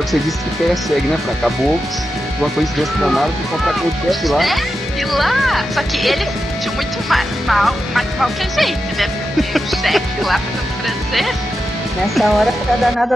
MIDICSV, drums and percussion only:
0, 0, Header, 1, 2, 480
1, 0, Start_track
1, 0, Tempo, 323102
1, 1007, Time_signature, 4, 2, 24, 8
1, 19240, End_track
2, 0, Start_track
2, 0, Title_t, "Drums"
2, 36, Note_on_c, 9, 36, 127
2, 37, Note_on_c, 9, 51, 74
2, 185, Note_off_c, 9, 36, 0
2, 185, Note_off_c, 9, 51, 0
2, 292, Note_on_c, 9, 38, 115
2, 440, Note_off_c, 9, 38, 0
2, 506, Note_on_c, 9, 51, 78
2, 515, Note_on_c, 9, 36, 120
2, 655, Note_off_c, 9, 51, 0
2, 663, Note_off_c, 9, 36, 0
2, 769, Note_on_c, 9, 38, 112
2, 917, Note_off_c, 9, 38, 0
2, 996, Note_on_c, 9, 51, 74
2, 1001, Note_on_c, 9, 36, 109
2, 1144, Note_off_c, 9, 51, 0
2, 1150, Note_off_c, 9, 36, 0
2, 1265, Note_on_c, 9, 38, 115
2, 1414, Note_off_c, 9, 38, 0
2, 1475, Note_on_c, 9, 51, 85
2, 1487, Note_on_c, 9, 36, 114
2, 1624, Note_off_c, 9, 51, 0
2, 1636, Note_off_c, 9, 36, 0
2, 1756, Note_on_c, 9, 38, 124
2, 1904, Note_off_c, 9, 38, 0
2, 1977, Note_on_c, 9, 36, 127
2, 1983, Note_on_c, 9, 51, 85
2, 2125, Note_off_c, 9, 36, 0
2, 2132, Note_off_c, 9, 51, 0
2, 2226, Note_on_c, 9, 38, 100
2, 2374, Note_off_c, 9, 38, 0
2, 2459, Note_on_c, 9, 36, 123
2, 2459, Note_on_c, 9, 51, 81
2, 2607, Note_off_c, 9, 36, 0
2, 2607, Note_off_c, 9, 51, 0
2, 2721, Note_on_c, 9, 38, 117
2, 2870, Note_off_c, 9, 38, 0
2, 2942, Note_on_c, 9, 36, 105
2, 2952, Note_on_c, 9, 49, 99
2, 3091, Note_off_c, 9, 36, 0
2, 3101, Note_off_c, 9, 49, 0
2, 3208, Note_on_c, 9, 38, 122
2, 3356, Note_off_c, 9, 38, 0
2, 3422, Note_on_c, 9, 36, 115
2, 3424, Note_on_c, 9, 51, 81
2, 3570, Note_off_c, 9, 36, 0
2, 3573, Note_off_c, 9, 51, 0
2, 3677, Note_on_c, 9, 38, 127
2, 3826, Note_off_c, 9, 38, 0
2, 3894, Note_on_c, 9, 51, 79
2, 3897, Note_on_c, 9, 36, 123
2, 4043, Note_off_c, 9, 51, 0
2, 4046, Note_off_c, 9, 36, 0
2, 4149, Note_on_c, 9, 38, 107
2, 4297, Note_off_c, 9, 38, 0
2, 4378, Note_on_c, 9, 51, 73
2, 4381, Note_on_c, 9, 36, 124
2, 4527, Note_off_c, 9, 51, 0
2, 4530, Note_off_c, 9, 36, 0
2, 4655, Note_on_c, 9, 38, 121
2, 4804, Note_off_c, 9, 38, 0
2, 4863, Note_on_c, 9, 51, 69
2, 4866, Note_on_c, 9, 36, 118
2, 5011, Note_off_c, 9, 51, 0
2, 5014, Note_off_c, 9, 36, 0
2, 5112, Note_on_c, 9, 38, 123
2, 5260, Note_off_c, 9, 38, 0
2, 5334, Note_on_c, 9, 51, 81
2, 5341, Note_on_c, 9, 36, 120
2, 5482, Note_off_c, 9, 51, 0
2, 5489, Note_off_c, 9, 36, 0
2, 5588, Note_on_c, 9, 38, 122
2, 5737, Note_off_c, 9, 38, 0
2, 5813, Note_on_c, 9, 51, 84
2, 5821, Note_on_c, 9, 36, 121
2, 5961, Note_off_c, 9, 51, 0
2, 5969, Note_off_c, 9, 36, 0
2, 6066, Note_on_c, 9, 38, 106
2, 6215, Note_off_c, 9, 38, 0
2, 6302, Note_on_c, 9, 36, 114
2, 6312, Note_on_c, 9, 38, 67
2, 6450, Note_off_c, 9, 36, 0
2, 6461, Note_off_c, 9, 38, 0
2, 6562, Note_on_c, 9, 38, 94
2, 6710, Note_off_c, 9, 38, 0
2, 6781, Note_on_c, 9, 57, 124
2, 6786, Note_on_c, 9, 36, 102
2, 6930, Note_off_c, 9, 57, 0
2, 6934, Note_off_c, 9, 36, 0
2, 7038, Note_on_c, 9, 38, 123
2, 7187, Note_off_c, 9, 38, 0
2, 7254, Note_on_c, 9, 51, 83
2, 7262, Note_on_c, 9, 36, 119
2, 7402, Note_off_c, 9, 51, 0
2, 7411, Note_off_c, 9, 36, 0
2, 7505, Note_on_c, 9, 38, 127
2, 7618, Note_on_c, 9, 36, 90
2, 7653, Note_off_c, 9, 38, 0
2, 7740, Note_off_c, 9, 36, 0
2, 7740, Note_on_c, 9, 36, 108
2, 7740, Note_on_c, 9, 51, 90
2, 7889, Note_off_c, 9, 36, 0
2, 7889, Note_off_c, 9, 51, 0
2, 8007, Note_on_c, 9, 38, 117
2, 8098, Note_on_c, 9, 36, 102
2, 8155, Note_off_c, 9, 38, 0
2, 8211, Note_on_c, 9, 51, 73
2, 8220, Note_off_c, 9, 36, 0
2, 8220, Note_on_c, 9, 36, 96
2, 8359, Note_off_c, 9, 51, 0
2, 8368, Note_off_c, 9, 36, 0
2, 8473, Note_on_c, 9, 38, 116
2, 8622, Note_off_c, 9, 38, 0
2, 8700, Note_on_c, 9, 51, 82
2, 8703, Note_on_c, 9, 36, 103
2, 8849, Note_off_c, 9, 51, 0
2, 8851, Note_off_c, 9, 36, 0
2, 8959, Note_on_c, 9, 38, 117
2, 9107, Note_off_c, 9, 38, 0
2, 9180, Note_on_c, 9, 36, 125
2, 9184, Note_on_c, 9, 51, 86
2, 9328, Note_off_c, 9, 36, 0
2, 9332, Note_off_c, 9, 51, 0
2, 9441, Note_on_c, 9, 38, 127
2, 9543, Note_on_c, 9, 36, 95
2, 9589, Note_off_c, 9, 38, 0
2, 9654, Note_on_c, 9, 51, 97
2, 9658, Note_off_c, 9, 36, 0
2, 9658, Note_on_c, 9, 36, 105
2, 9803, Note_off_c, 9, 51, 0
2, 9806, Note_off_c, 9, 36, 0
2, 9900, Note_on_c, 9, 38, 112
2, 10017, Note_on_c, 9, 36, 95
2, 10049, Note_off_c, 9, 38, 0
2, 10133, Note_on_c, 9, 51, 86
2, 10136, Note_off_c, 9, 36, 0
2, 10136, Note_on_c, 9, 36, 103
2, 10282, Note_off_c, 9, 51, 0
2, 10285, Note_off_c, 9, 36, 0
2, 10393, Note_on_c, 9, 38, 110
2, 10542, Note_off_c, 9, 38, 0
2, 10605, Note_on_c, 9, 49, 119
2, 10613, Note_on_c, 9, 36, 117
2, 10754, Note_off_c, 9, 49, 0
2, 10762, Note_off_c, 9, 36, 0
2, 10862, Note_on_c, 9, 38, 122
2, 11010, Note_off_c, 9, 38, 0
2, 11093, Note_on_c, 9, 36, 118
2, 11094, Note_on_c, 9, 51, 80
2, 11242, Note_off_c, 9, 36, 0
2, 11243, Note_off_c, 9, 51, 0
2, 11354, Note_on_c, 9, 38, 127
2, 11451, Note_on_c, 9, 36, 86
2, 11502, Note_off_c, 9, 38, 0
2, 11572, Note_off_c, 9, 36, 0
2, 11572, Note_on_c, 9, 36, 113
2, 11582, Note_on_c, 9, 51, 90
2, 11720, Note_off_c, 9, 36, 0
2, 11731, Note_off_c, 9, 51, 0
2, 11832, Note_on_c, 9, 38, 113
2, 11931, Note_on_c, 9, 36, 95
2, 11980, Note_off_c, 9, 38, 0
2, 12055, Note_off_c, 9, 36, 0
2, 12055, Note_on_c, 9, 36, 108
2, 12060, Note_on_c, 9, 51, 85
2, 12203, Note_off_c, 9, 36, 0
2, 12209, Note_off_c, 9, 51, 0
2, 12313, Note_on_c, 9, 38, 109
2, 12462, Note_off_c, 9, 38, 0
2, 12534, Note_on_c, 9, 36, 110
2, 12537, Note_on_c, 9, 51, 77
2, 12683, Note_off_c, 9, 36, 0
2, 12685, Note_off_c, 9, 51, 0
2, 12791, Note_on_c, 9, 38, 125
2, 12940, Note_off_c, 9, 38, 0
2, 12997, Note_on_c, 9, 51, 77
2, 13006, Note_on_c, 9, 36, 119
2, 13145, Note_off_c, 9, 51, 0
2, 13154, Note_off_c, 9, 36, 0
2, 13251, Note_on_c, 9, 38, 119
2, 13359, Note_on_c, 9, 36, 87
2, 13400, Note_off_c, 9, 38, 0
2, 13478, Note_off_c, 9, 36, 0
2, 13478, Note_on_c, 9, 36, 105
2, 13486, Note_on_c, 9, 38, 70
2, 13627, Note_off_c, 9, 36, 0
2, 13635, Note_off_c, 9, 38, 0
2, 13962, Note_on_c, 9, 36, 114
2, 13963, Note_on_c, 9, 38, 100
2, 14111, Note_off_c, 9, 36, 0
2, 14111, Note_off_c, 9, 38, 0
2, 14215, Note_on_c, 9, 38, 93
2, 14363, Note_off_c, 9, 38, 0
2, 14440, Note_on_c, 9, 51, 81
2, 14440, Note_on_c, 9, 57, 98
2, 14446, Note_on_c, 9, 36, 108
2, 14588, Note_off_c, 9, 51, 0
2, 14588, Note_off_c, 9, 57, 0
2, 14594, Note_off_c, 9, 36, 0
2, 14699, Note_on_c, 9, 38, 127
2, 14848, Note_off_c, 9, 38, 0
2, 14919, Note_on_c, 9, 51, 91
2, 14924, Note_on_c, 9, 36, 123
2, 15067, Note_off_c, 9, 51, 0
2, 15073, Note_off_c, 9, 36, 0
2, 15181, Note_on_c, 9, 38, 127
2, 15290, Note_on_c, 9, 36, 97
2, 15330, Note_off_c, 9, 38, 0
2, 15406, Note_on_c, 9, 51, 98
2, 15413, Note_off_c, 9, 36, 0
2, 15413, Note_on_c, 9, 36, 104
2, 15555, Note_off_c, 9, 51, 0
2, 15562, Note_off_c, 9, 36, 0
2, 15662, Note_on_c, 9, 38, 115
2, 15770, Note_on_c, 9, 36, 91
2, 15811, Note_off_c, 9, 38, 0
2, 15895, Note_off_c, 9, 36, 0
2, 15895, Note_on_c, 9, 36, 108
2, 15899, Note_on_c, 9, 51, 81
2, 16043, Note_off_c, 9, 36, 0
2, 16047, Note_off_c, 9, 51, 0
2, 16162, Note_on_c, 9, 38, 121
2, 16311, Note_off_c, 9, 38, 0
2, 16369, Note_on_c, 9, 51, 77
2, 16373, Note_on_c, 9, 36, 103
2, 16517, Note_off_c, 9, 51, 0
2, 16522, Note_off_c, 9, 36, 0
2, 16643, Note_on_c, 9, 38, 121
2, 16791, Note_off_c, 9, 38, 0
2, 16863, Note_on_c, 9, 36, 124
2, 16863, Note_on_c, 9, 51, 88
2, 17012, Note_off_c, 9, 36, 0
2, 17012, Note_off_c, 9, 51, 0
2, 17125, Note_on_c, 9, 38, 120
2, 17223, Note_on_c, 9, 36, 96
2, 17274, Note_off_c, 9, 38, 0
2, 17347, Note_off_c, 9, 36, 0
2, 17347, Note_on_c, 9, 36, 101
2, 17358, Note_on_c, 9, 51, 86
2, 17495, Note_off_c, 9, 36, 0
2, 17507, Note_off_c, 9, 51, 0
2, 17610, Note_on_c, 9, 38, 110
2, 17703, Note_on_c, 9, 36, 92
2, 17758, Note_off_c, 9, 38, 0
2, 17817, Note_on_c, 9, 51, 78
2, 17818, Note_off_c, 9, 36, 0
2, 17818, Note_on_c, 9, 36, 104
2, 17965, Note_off_c, 9, 51, 0
2, 17967, Note_off_c, 9, 36, 0
2, 18068, Note_on_c, 9, 38, 121
2, 18217, Note_off_c, 9, 38, 0
2, 18288, Note_on_c, 9, 49, 113
2, 18297, Note_on_c, 9, 36, 122
2, 18437, Note_off_c, 9, 49, 0
2, 18445, Note_off_c, 9, 36, 0
2, 18554, Note_on_c, 9, 38, 127
2, 18702, Note_off_c, 9, 38, 0
2, 18777, Note_on_c, 9, 36, 126
2, 18777, Note_on_c, 9, 51, 95
2, 18925, Note_off_c, 9, 36, 0
2, 18925, Note_off_c, 9, 51, 0
2, 19036, Note_on_c, 9, 38, 117
2, 19136, Note_on_c, 9, 36, 88
2, 19185, Note_off_c, 9, 38, 0
2, 19240, Note_off_c, 9, 36, 0
2, 19240, End_track
0, 0, End_of_file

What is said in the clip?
o que você disse que persegue, né, Fran? Acabou de uma coincidência danada se encontrar com o chefe lá. E lá, só que ele sentiu muito ma- mal, mais mal que a gente, né? Porque o chefe lá fazendo francês, Nessa hora foi a danada